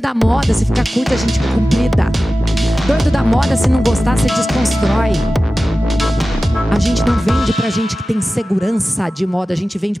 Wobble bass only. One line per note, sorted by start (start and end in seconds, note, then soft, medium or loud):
0.21 0.84 A1 loud
1.07 1.91 C2 medium
1.93 2.55 A1 loud
2.57 3.41 A1 loud
3.42 3.62 E2 loud
3.64 4.27 A1 loud
4.50 5.34 C2 loud
5.36 5.98 A1 loud
6.00 6.41 A1 loud
6.43 7.05 A1 loud
7.07 7.20 A1 loud
7.29 7.48 A1 loud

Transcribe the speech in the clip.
da moda, se ficar curta, a gente comprida. Doido da moda, se não gostar, você desconstrói. A gente não vende para gente que tem segurança de moda, a gente vende